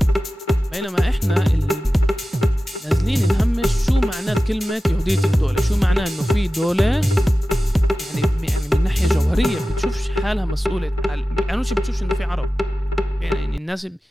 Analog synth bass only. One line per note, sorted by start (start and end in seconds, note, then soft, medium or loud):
0.01 0.13 G1 loud
1.12 1.20 F1 medium
1.22 1.67 G2 medium
1.84 1.92 F1 medium
1.95 2.06 G1 loud
2.91 3.31 G2 medium
3.30 3.38 G1 loud
3.64 3.84 D1 medium
3.88 4.00 G1 loud
4.99 5.07 F1 medium
5.09 5.54 G2 medium
5.57 5.78 A#1 loud
5.82 5.93 G1 loud
6.79 7.18 G2 medium
7.17 7.25 G1 loud
7.51 7.71 D1 medium
7.75 7.87 G1 loud
8.72 8.97 G1 medium
8.96 9.30 D2 loud
9.34 9.42 G1 medium
9.69 13.58 G1 medium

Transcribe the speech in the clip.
بينما إحنا ال... نازلين نهمش شو معنات كلمة يهودية الدولة. شو معناه إنه في دولة يعني يعني من ناحية جوهرية بتشوفش حالها مسؤولة يعني اول شيء بتشوفش إنه في عرب. أوكي؟ يعني الناس